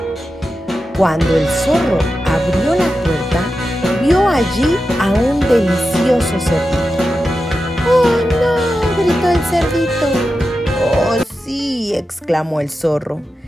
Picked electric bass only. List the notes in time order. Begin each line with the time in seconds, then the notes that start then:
1.21 B1
1.48 B1
1.75 B1
2.00 B1
2.26 B1
2.53 B1
2.79 B1
3.05 B1
3.31 B1
3.57 B1
3.83 B1
4.11 B1
4.36 B1
4.63 B1
4.89 B1
5.15 B1
5.42 E2
5.67 E2
5.93 E2
6.20 E2
6.46 E2
6.73 E2
6.99 E2
7.25 E2
7.51 E2
7.77 E2
8.04 E2
8.30 E2
8.56 E2
8.83 E2
9.08 E2
9.35 E2
9.61 G#1
9.87 G#1
10.14 G#1
10.41 G#1
10.67 G#1
10.93 G#1
11.19 G#1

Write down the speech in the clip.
Cuando el zorro abrió la puerta, vio allí a un delicioso cerdito. ¡Oh, no! gritó el cerdito. Oh, sí, exclamó el zorro.